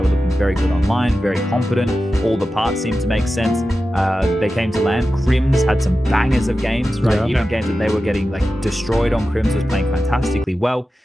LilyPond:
<<
  \new Staff \with { instrumentName = "Nylon-string guitar" } { \time 4/4 \key c \major \tempo 4 = 115 << { <e b d'>4 <e b d'>4. <e b d'>4 <b d' g'>8~ | <b d' g'>4 <b d' g'>4 r8 <bes des' f'>4. | <c' e' a'>8 r8 <c' e' a'>4 r8 <c' e' a'>4 <g c' d'>8~ | <g c' d'>4 <g c' d'>4 r8 <g c' d'>4. |
<f c' d'>4 <f c' d'>8 r8 <e b d'>8 <e b d'>4 <b d' g'>8 | } \\ { c2 g,2 | e2 b,4 r4 | f2 c2 | a,2 e2 |
g,2 c2 | } >> }
  \new Staff \with { instrumentName = "Upright bass" } { \clef bass \time 4/4 \key c \major c,4 c,8 g,8 g,2 | e,4 e,8 b,,8 e,4 fis,4 | f,4 f,8 c,8 c,2 | a,,4 a,,8 e,8 e,2 |
g,,4 g,,8 d,8 c,2 | }
  \new DrumStaff \with { instrumentName = "Drums" } \drummode { \time 4/4 <bd sn>8 sn8 <ss sn>8 <bd sn>8 <bd sn>8 <ss sn>8 sn8 <bd sn>8 | <bd ss sn>8 sn8 sn8 <bd ss sn>8 <bd sn>8 sn8 <ss sn>8 <bd sn>8 | <bd sn>8 sn8 <ss sn>8 <bd sn>8 <bd sn>8 <ss sn>8 sn8 <bd sn>8 | <bd ss sn>8 sn8 sn8 <bd ss sn>8 <bd sn>8 sn8 <ss sn>8 <bd sn>8 |
<bd sn>8 sn8 <ss sn>8 <bd sn>8 <bd sn>8 <ss sn>8 sn8 <bd sn>8 | }
>>